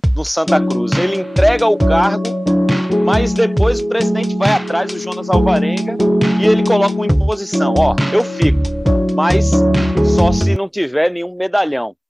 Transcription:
<<
  \new Staff \with { instrumentName = "FM electric piano" } { \time 4/4 \key d \lydian \tempo 4 = 68 r8 <fis d' e' cis''>4. <fis d' e' cis''>8. <fis d' e' cis''>8 <fis a e' gis'>8.~ | <fis a e' gis'>8 <fis a e' gis'>4. <fis a e' gis'>8. <fis a e' gis'>8 <fis a e' gis'>8. | r8 <fis d' e' cis''>4. <fis d' e' cis''>8. <fis d' e' cis''>8 <fis a e' gis'>8. | }
  \new Staff \with { instrumentName = "FM bass" } { \clef bass \time 4/4 \key d \lydian r1 | r1 | d,16 r8 d,,16 r8 d,16 d,,16 r8 d,8. d,16 fis,,16 fis,16 | }
  \new DrumStaff \with { instrumentName = "Drums" } \drummode { \time 4/4 <hh bd>16 hh16 hh16 hh16 <hh sn>16 hh16 <hh bd>16 hh16 <hh bd>16 hh16 hh16 hh16 <hh sn>16 hh16 <hh bd>16 hh16 | <hh bd>16 hh16 hh16 hh16 <hh sn>16 hh16 hh16 hh16 <hh bd>16 hh16 hh16 hh16 <hh sn>16 hh16 hh16 hh16 | <hh bd>16 hh16 hh16 hh16 <hh sn>16 hh16 <hh bd>16 hh16 <hh bd>16 hh16 hh16 hh16 <hh sn>16 hh16 <hh bd>16 hh16 | }
>>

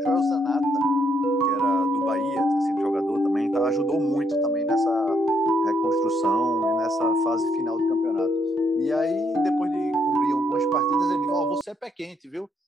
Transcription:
\new Staff \with { instrumentName = "Celesta" } { \time 3/4 \key b \minor \tempo 4 = 77 << { fis''8. a''16 b''8. cis'''16 b''4 | g''2~ g''8 r8 | g''8. a''16 b''4 b''4 | ais''4. r4. |
fis''8. a''16 b''8. cis'''16 b''4 | } \\ { cis'8 d'8 cis'8 b'8 cis'8 cis''8 | d'8 g'8 d'8 b'8 d'8 d''8 | e'8 g'8 e'8 b'8 e'8 e''8 | e'8 fis'8 e'8 ais'8 e'8 e''8 |
d'8 fis'8 d'8 b'8 d'8 d''8 | } >> }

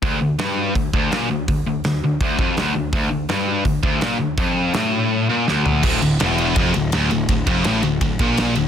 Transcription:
<<
  \new Staff \with { instrumentName = "Distorted electric guitar" } { \clef bass \time 4/4 \key d \minor \tempo 4 = 165 d,8 d,8 g,4 d,8 d,8 bes,8 d,8 | d,8 d,8 d,8 d,8 d,8 f,8 d,8 d,8 | d,8 d,8 g,4 d,8 d,8 bes,8 d,8 | f,4 a,4. bes,8 d,4 |
d,8 d,8 e,4 f,8 d,8 d,8 d,8 | d,8 f,8 a,8 d,8 d,8 bes,4 d,8 | }
  \new Staff \with { instrumentName = "Distorted electric guitar" } { \clef bass \time 4/4 \key d \minor d,8 d,8 g,4 d,8 d,8 bes,8 d,8 | d,8 d,8 d,8 d,8 d,8 f,8 d,8 d,8 | d,8 d,8 g,4 d,8 d,8 bes,8 d,8 | f,4 a,4. bes,8 d,4 |
d,8 d,8 e,4 f,8 d,8 d,8 d,8 | d,8 f,8 a,8 d,8 d,8 bes,4 d,8 | }
  \new Staff \with { instrumentName = "Distorted electric guitar" } { \clef bass \time 4/4 \key d \minor r1 | r1 | r1 | r1 |
d,8 d,8 e,4 f,8 d,8 d,8 d,8 | d,8 f,8 a,8 d,8 d,8 bes,4 d,8 | }
  \new Staff \with { instrumentName = "Picked electric bass" } { \clef bass \time 4/4 \key d \minor r1 | r1 | r1 | r1 |
d,,8 d,,8 e,,4 f,,8 d,,8 d,,8 d,,8 | d,,8 f,,8 a,,8 d,,8 d,,8 bes,,4 d,,8 | }
  \new DrumStaff \with { instrumentName = "Drums" } \drummode { \time 4/4 <hho bd>4 <hho sn>4 <hho bd>8 bd8 <hho sn>16 sn8. | <hho bd>4 <hho sn>4 <hho bd>8 bd8 <hho sn>4 | <hho bd>4 <hho sn>4 <hho bd>8 bd8 <hho sn>16 sn8. | <hho bd>4 <hho sn>4 r4 sn8 tomfh8 |
<cymc bd>8 cymr8 <cymr sn>8 cymr8 <bd cymr>8 cymr8 <cymr sn>8 cymr8 | <bd cymr>8 <bd cymr>8 <cymr sn>8 cymr8 <bd cymr>8 <bd cymr>8 <cymr sn>8 cymr8 | }
>>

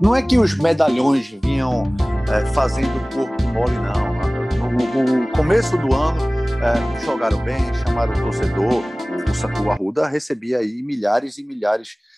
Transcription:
<<
  \new Staff \with { instrumentName = "Tine electric piano" } { \time 7/8 \key bes \lydian \tempo 4 = 107 f'4 d'8 f'4 e'8 d'8 | f'8 g'4 f'8 e'4 f'8 | f'8 g'4 f'8 e'4 f'8 | f'8 g'4 f'8 e'4 f'8 |
f'8 g'4 f'8 e'4 f'8 | }
  \new Staff \with { instrumentName = "Tonewheel organ" } { \time 7/8 \key bes \lydian r2. r8 | <g a c' e'>2.~ <g a c' e'>8 | <a c' d' f'>2.~ <a c' d' f'>8 | <a c' e' g'>2.~ <a c' e' g'>8 |
<a c' d' f'>2.~ <a c' d' f'>8 | }
  \new Staff \with { instrumentName = "Upright bass" } { \clef bass \time 7/8 \key bes \lydian d,8 g,8 r4. ces,4 | bes,,2 r8 bes,,8 bes,,8 | bes,,8 bes,,8 bes,,8 r4 bes,,4 | bes,,2 r8 bes,,8 bes,,8 |
bes,,8 bes,,8 bes,,8 r4 bes,,4 | }
  \new DrumStaff \with { instrumentName = "Drums" } \drummode { \time 7/8 <hh bd>8 <hh bd>8 hh8 <hh sn>8 hh8 <hh bd>8 tommh16 tomfh16 | <hh bd>8 hh8 hh8 <hh sn>8 hh8 <hh bd sn>8 <hh bd sn>8 | <hh bd>8 <hh bd>8 <hh bd sn>8 <hh sn>8 hh8 <hh bd>8 hh8 | <hh bd>8 hh8 hh8 <hh sn>8 <hh sn>8 <hh bd>8 <hh bd>8 |
<hh bd>8 <hh bd>8 <hh bd>8 <hh sn>8 hh8 <hh bd>8 hh8 | }
>>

